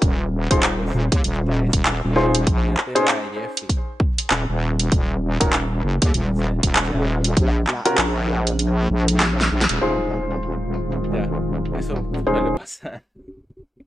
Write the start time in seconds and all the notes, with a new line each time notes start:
0.02 D#1, kick, closed hi-hat
0.51 D#1 D#4 F4 G#4 C5, kick, closed hi-hat
0.63 clap, closed hi-hat
0.94 D#1
1.12 D#2, kick, closed hi-hat
1.24 D#1, closed hi-hat
1.73 D#1, kick, closed hi-hat
1.86 clap, closed hi-hat
2.04 D#1
2.16 D#4 F4 G#4 C5
2.35 closed hi-hat
2.47 A#1, kick, closed hi-hat
2.77 clap
2.95 C#4 D#4 G#4 C5, closed hi-hat
3.08 clap, closed hi-hat
3.57 closed hi-hat
3.69 kick, closed hi-hat
4.00 kick
4.18 closed hi-hat
4.30 D#1, clap, closed hi-hat
4.49 D#1
4.79 closed hi-hat
4.92 D#1, kick, closed hi-hat
5.40 D#1 C#4 D#4 F#4 A#4, kick, closed hi-hat
5.53 clap, closed hi-hat
5.84 F#1
6.02 D#2, kick, closed hi-hat
6.14 D#1, closed hi-hat
6.63 D#1, kick, closed hi-hat
6.76 clap, closed hi-hat
6.94 D#1
7.24 closed hi-hat
7.37 A#1, kick, closed hi-hat
7.67 clap
7.85 C#4 F4 F#4 A#4, closed hi-hat
7.98 A#1, clap, closed hi-hat
8.47 closed hi-hat
8.59 closed hi-hat
8.90 A#1
9.08 closed hi-hat
9.20 snare, clap, closed hi-hat
9.41 snare
9.51 A#1
9.61 snare
9.69 D#1, closed hi-hat
9.81 D#1 D#3 G#3 D#4 F4 G#4 C5
10.31 closed hi-hat
10.43 closed hi-hat
10.74 tambourine
10.92 closed hi-hat
11.04 closed hi-hat
11.65 closed hi-hat
11.96 tambourine
12.14 closed hi-hat
12.26 D#1 C#3 G#3 C#4 D#4 G#4 C5, closed hi-hat